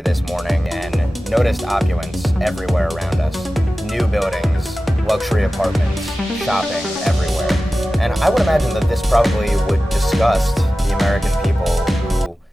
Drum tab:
CC |----------------|----------------|----------------|----------------|
HH |x-xxx-xxx-xxx-xx|x-xxx-xxx-xxx-xx|x-xxx-xxx-xxx-xx|x-xxx-xx--------|
SD |----------------|----------------|----------------|----------------|
BD |o---o---o---o---|o---o---o---o---|o---o---o---o---|o---o-----------|

CC |x---------------|----------------|----------------|
HH |x-oxx-oxx-oxx-ox|x-oxx-oxx-oxx-ox|x-oxx-oxx-oxx-ox|
SD |----o-------o---|----o-------o---|----o-------o---|
BD |o---o---o---o---|o---o---o---o---|o---o---o---o---|